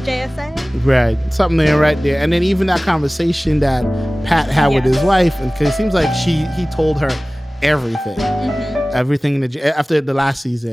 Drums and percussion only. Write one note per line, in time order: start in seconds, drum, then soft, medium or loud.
0.57 brush sweep soft
0.57 snare soft
0.57 hi-hat pedal medium
1.65 brush sweep soft
1.65 snare soft
2.75 brush sweep soft
2.75 snare medium
2.75 hi-hat pedal medium
3.83 brush sweep soft
4.92 brush sweep soft
4.92 snare soft
4.92 hi-hat pedal soft
5.64 snare soft
6.00 brush sweep soft
6.00 snare soft
7.09 brush sweep soft
7.09 snare medium
7.09 hi-hat pedal medium
8.19 brush sweep soft
8.19 snare soft